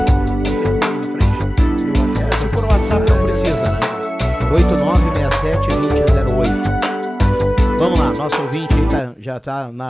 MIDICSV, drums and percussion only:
0, 0, Header, 1, 2, 480
1, 0, Start_track
1, 0, Tempo, 750000
1, 51, Time_signature, 4, 2, 24, 8
1, 5757, End_track
2, 0, Start_track
2, 0, Title_t, "Drums"
2, 44, Note_on_c, 9, 42, 85
2, 49, Note_on_c, 9, 69, 60
2, 53, Note_on_c, 9, 36, 127
2, 108, Note_off_c, 9, 42, 0
2, 113, Note_off_c, 9, 69, 0
2, 117, Note_off_c, 9, 36, 0
2, 171, Note_on_c, 9, 69, 46
2, 235, Note_off_c, 9, 69, 0
2, 287, Note_on_c, 9, 42, 79
2, 351, Note_off_c, 9, 42, 0
2, 416, Note_on_c, 9, 69, 63
2, 480, Note_off_c, 9, 69, 0
2, 529, Note_on_c, 9, 39, 119
2, 532, Note_on_c, 9, 42, 89
2, 533, Note_on_c, 9, 69, 58
2, 593, Note_off_c, 9, 39, 0
2, 596, Note_off_c, 9, 42, 0
2, 597, Note_off_c, 9, 69, 0
2, 654, Note_on_c, 9, 69, 46
2, 718, Note_off_c, 9, 69, 0
2, 771, Note_on_c, 9, 36, 62
2, 773, Note_on_c, 9, 42, 83
2, 835, Note_off_c, 9, 36, 0
2, 837, Note_off_c, 9, 42, 0
2, 896, Note_on_c, 9, 69, 74
2, 960, Note_off_c, 9, 69, 0
2, 1008, Note_on_c, 9, 42, 87
2, 1009, Note_on_c, 9, 36, 117
2, 1009, Note_on_c, 9, 69, 60
2, 1072, Note_off_c, 9, 42, 0
2, 1073, Note_off_c, 9, 36, 0
2, 1073, Note_off_c, 9, 69, 0
2, 1140, Note_on_c, 9, 69, 50
2, 1204, Note_off_c, 9, 69, 0
2, 1247, Note_on_c, 9, 36, 61
2, 1247, Note_on_c, 9, 42, 81
2, 1311, Note_off_c, 9, 36, 0
2, 1311, Note_off_c, 9, 42, 0
2, 1376, Note_on_c, 9, 69, 68
2, 1440, Note_off_c, 9, 69, 0
2, 1486, Note_on_c, 9, 69, 63
2, 1488, Note_on_c, 9, 39, 114
2, 1491, Note_on_c, 9, 42, 84
2, 1550, Note_off_c, 9, 69, 0
2, 1552, Note_off_c, 9, 39, 0
2, 1555, Note_off_c, 9, 42, 0
2, 1617, Note_on_c, 9, 69, 44
2, 1681, Note_off_c, 9, 69, 0
2, 1727, Note_on_c, 9, 42, 79
2, 1731, Note_on_c, 9, 36, 109
2, 1791, Note_off_c, 9, 42, 0
2, 1795, Note_off_c, 9, 36, 0
2, 1855, Note_on_c, 9, 69, 64
2, 1919, Note_off_c, 9, 69, 0
2, 1965, Note_on_c, 9, 42, 93
2, 1967, Note_on_c, 9, 69, 69
2, 1973, Note_on_c, 9, 36, 125
2, 2029, Note_off_c, 9, 42, 0
2, 2031, Note_off_c, 9, 69, 0
2, 2037, Note_off_c, 9, 36, 0
2, 2093, Note_on_c, 9, 69, 49
2, 2157, Note_off_c, 9, 69, 0
2, 2206, Note_on_c, 9, 42, 83
2, 2270, Note_off_c, 9, 42, 0
2, 2334, Note_on_c, 9, 69, 76
2, 2398, Note_off_c, 9, 69, 0
2, 2446, Note_on_c, 9, 42, 90
2, 2448, Note_on_c, 9, 39, 117
2, 2450, Note_on_c, 9, 69, 59
2, 2510, Note_off_c, 9, 42, 0
2, 2512, Note_off_c, 9, 39, 0
2, 2514, Note_off_c, 9, 69, 0
2, 2577, Note_on_c, 9, 69, 46
2, 2641, Note_off_c, 9, 69, 0
2, 2685, Note_on_c, 9, 42, 84
2, 2749, Note_off_c, 9, 42, 0
2, 2819, Note_on_c, 9, 69, 66
2, 2883, Note_off_c, 9, 69, 0
2, 2929, Note_on_c, 9, 36, 120
2, 2930, Note_on_c, 9, 42, 87
2, 2931, Note_on_c, 9, 69, 63
2, 2993, Note_off_c, 9, 36, 0
2, 2994, Note_off_c, 9, 42, 0
2, 2995, Note_off_c, 9, 69, 0
2, 3060, Note_on_c, 9, 69, 47
2, 3124, Note_off_c, 9, 69, 0
2, 3168, Note_on_c, 9, 36, 104
2, 3169, Note_on_c, 9, 42, 73
2, 3232, Note_off_c, 9, 36, 0
2, 3233, Note_off_c, 9, 42, 0
2, 3294, Note_on_c, 9, 69, 67
2, 3358, Note_off_c, 9, 69, 0
2, 3405, Note_on_c, 9, 69, 70
2, 3406, Note_on_c, 9, 39, 105
2, 3407, Note_on_c, 9, 42, 92
2, 3469, Note_off_c, 9, 69, 0
2, 3470, Note_off_c, 9, 39, 0
2, 3471, Note_off_c, 9, 42, 0
2, 3533, Note_on_c, 9, 69, 45
2, 3597, Note_off_c, 9, 69, 0
2, 3649, Note_on_c, 9, 42, 80
2, 3713, Note_off_c, 9, 42, 0
2, 3774, Note_on_c, 9, 69, 73
2, 3838, Note_off_c, 9, 69, 0
2, 3887, Note_on_c, 9, 42, 84
2, 3888, Note_on_c, 9, 69, 59
2, 3893, Note_on_c, 9, 36, 112
2, 3951, Note_off_c, 9, 42, 0
2, 3952, Note_off_c, 9, 69, 0
2, 3957, Note_off_c, 9, 36, 0
2, 4015, Note_on_c, 9, 69, 50
2, 4079, Note_off_c, 9, 69, 0
2, 4124, Note_on_c, 9, 42, 82
2, 4188, Note_off_c, 9, 42, 0
2, 4252, Note_on_c, 9, 69, 80
2, 4316, Note_off_c, 9, 69, 0
2, 4363, Note_on_c, 9, 69, 67
2, 4367, Note_on_c, 9, 42, 90
2, 4372, Note_on_c, 9, 39, 127
2, 4427, Note_off_c, 9, 69, 0
2, 4431, Note_off_c, 9, 42, 0
2, 4436, Note_off_c, 9, 39, 0
2, 4496, Note_on_c, 9, 69, 50
2, 4560, Note_off_c, 9, 69, 0
2, 4608, Note_on_c, 9, 42, 80
2, 4611, Note_on_c, 9, 36, 64
2, 4672, Note_off_c, 9, 42, 0
2, 4675, Note_off_c, 9, 36, 0
2, 4732, Note_on_c, 9, 69, 74
2, 4796, Note_off_c, 9, 69, 0
2, 4850, Note_on_c, 9, 42, 89
2, 4851, Note_on_c, 9, 69, 65
2, 4852, Note_on_c, 9, 36, 109
2, 4914, Note_off_c, 9, 42, 0
2, 4915, Note_off_c, 9, 69, 0
2, 4916, Note_off_c, 9, 36, 0
2, 4982, Note_on_c, 9, 69, 49
2, 5046, Note_off_c, 9, 69, 0
2, 5088, Note_on_c, 9, 36, 55
2, 5093, Note_on_c, 9, 42, 81
2, 5152, Note_off_c, 9, 36, 0
2, 5157, Note_off_c, 9, 42, 0
2, 5214, Note_on_c, 9, 69, 70
2, 5278, Note_off_c, 9, 69, 0
2, 5329, Note_on_c, 9, 42, 84
2, 5329, Note_on_c, 9, 69, 60
2, 5333, Note_on_c, 9, 39, 110
2, 5393, Note_off_c, 9, 42, 0
2, 5393, Note_off_c, 9, 69, 0
2, 5397, Note_off_c, 9, 39, 0
2, 5456, Note_on_c, 9, 69, 50
2, 5520, Note_off_c, 9, 69, 0
2, 5572, Note_on_c, 9, 36, 97
2, 5573, Note_on_c, 9, 42, 71
2, 5636, Note_off_c, 9, 36, 0
2, 5637, Note_off_c, 9, 42, 0
2, 5695, Note_on_c, 9, 69, 75
2, 5757, Note_off_c, 9, 69, 0
2, 5757, End_track
0, 0, End_of_file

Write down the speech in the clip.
Não tem o 9 na frente? No WhatsApp É, se não for o precisa. WhatsApp não Ah, é precisa, verdade. né? É. Boa, 8967 2008. Vamos lá, nosso ouvinte aí tá, já está